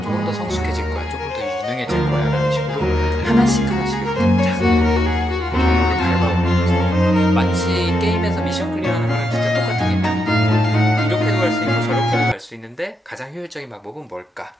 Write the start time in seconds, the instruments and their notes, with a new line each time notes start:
Already playing: violin D#5
0.02 cello G#2, viola G#3, violin G#4
0.49 cello D#2, viola F#3, violin F#4 A#5
0.73 violin A#4
0.96 violin G#4 G#5
1.19 violin A#4
1.30 violin C5
1.40 violin C#5 F#5
1.63 violin D#5
1.87 cello D2, viola F3, violin A#4 F5
2.11 violin D5
2.24 violin A#4
2.33 violin C5
2.57 violin A#4
2.69 violin G#4
2.79 cello D#2, viola F#3, violin A#4 D#5
3.24 cello C#2, viola A#3, violin F4 F5
3.48 violin G#4
3.70 violin F#4 A#5
3.92 violin G#4
4.05 violin A#4
4.16 cello F#2, viola A#3, violin C5 G#5
4.38 violin C#5
4.60 cello D#2, viola A#3, violin F#4 F#5
4.83 violin A#4
4.96 violin F#4
5.06 violin G#4
5.30 violin F#4
5.42 violin F4
5.53 cello D#2, viola C4, violin F#4 A#5
5.98 cello F2, viola C4, violin F4 A5
6.21 violin A4
6.44 viola C4, violin F4 F5
6.68 viola C#4, violin A4
6.80 violin A#4
6.91 cello F#2, viola D#4, violin C5 D#5
7.14 violin A#4
7.38 cello F2, viola C4, violin A#4 F5
7.88 viola C4, violin A4
8.12 viola F4
8.36 viola C#4
8.61 viola D#4
8.84 cello A#2, viola C#4, violin F4 C#5
9.08 viola C#4, violin F4 F5
9.32 cello A#2, viola C#4, violin F4 D#5
9.55 viola C#4, violin F4 F5
9.69 violin F#5
9.79 cello F#2, viola D#4, violin F#4 G#5
10.03 viola D#4, violin F#4 A#5
10.27 cello A2, viola D#4, violin F4 F5
10.50 viola D#4, violin F4 A5
10.64 violin F5
10.73 cello A2, viola D#4, violin F4 F#5
10.97 viola D#4, violin F4 F5
11.10 violin D#5
11.20 cello A2, viola D#4, violin F4 F5
11.43 viola D#4, violin F4
11.66 cello A#2, viola C#4, violin F4 F5
11.89 viola C#4, violin F4 G#5
12.12 cello A#2, viola C#4, violin F4 F#5